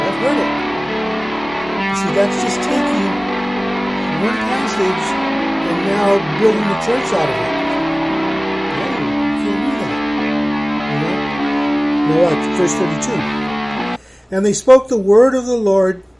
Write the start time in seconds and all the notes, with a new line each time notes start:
Already playing: D3 A3 E4
0.28 D4
0.59 F#3
0.89 A3
1.18 F#3
1.47 A3
1.77 G3
2.08 B3
2.38 F#4
2.68 D4
2.98 G3
3.28 B3
3.58 G3
3.88 B3
4.19 A2
4.49 G3
4.80 E4
5.09 C#4
5.39 E3
5.69 G3
6.00 E3
6.29 G3
6.60 E2
6.89 G3
7.19 E4
7.50 D4
7.79 E3
8.09 G3
8.38 E3
8.69 G3
8.99 D3 A3 D4
9.88 A3 D4
10.18 D3 A3 D4
10.78 D3 A3 D4
11.08 A3 D4
11.38 D3 A3 D4
12.27 A3 D4
12.58 D3 A3 D4
13.18 D3 A3 D4
13.48 A3 D4
13.78 B2 F#3 B3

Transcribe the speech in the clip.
I've heard it. But see, that's just taking one passage and now building a church out of it. No, you can't do that. You know? Now watch, verse 32. And they spoke the word of the Lord